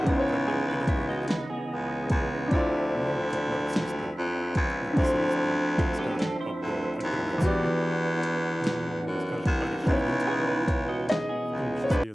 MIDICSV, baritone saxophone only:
0, 0, Header, 1, 2, 480
1, 0, Start_track
1, 0, Tempo, 816327
1, 42, Time_signature, 6, 3, 24, 8
1, 7077, End_track
2, 0, Start_track
2, 0, Title_t, "Baritone saxophone"
2, 0, Program_c, 0, 67
2, 45, Note_on_c, 0, 37, 109
2, 821, Note_off_c, 0, 37, 0
2, 1008, Note_on_c, 0, 37, 79
2, 1222, Note_off_c, 0, 37, 0
2, 1241, Note_on_c, 0, 37, 96
2, 1458, Note_off_c, 0, 37, 0
2, 1485, Note_on_c, 0, 38, 105
2, 2420, Note_off_c, 0, 38, 0
2, 2455, Note_on_c, 0, 41, 85
2, 2665, Note_off_c, 0, 41, 0
2, 2684, Note_on_c, 0, 37, 99
2, 2900, Note_off_c, 0, 37, 0
2, 2927, Note_on_c, 0, 38, 122
2, 3702, Note_off_c, 0, 38, 0
2, 3894, Note_on_c, 0, 38, 81
2, 4105, Note_off_c, 0, 38, 0
2, 4135, Note_on_c, 0, 39, 94
2, 4345, Note_off_c, 0, 39, 0
2, 4367, Note_on_c, 0, 40, 114
2, 5301, Note_off_c, 0, 40, 0
2, 5333, Note_on_c, 0, 42, 81
2, 5544, Note_off_c, 0, 42, 0
2, 5566, Note_on_c, 0, 36, 99
2, 5780, Note_off_c, 0, 36, 0
2, 5808, Note_on_c, 0, 37, 116
2, 6583, Note_off_c, 0, 37, 0
2, 6775, Note_on_c, 0, 37, 75
2, 6985, Note_off_c, 0, 37, 0
2, 7005, Note_on_c, 0, 37, 86
2, 7077, Note_off_c, 0, 37, 0
2, 7077, End_track
0, 0, End_of_file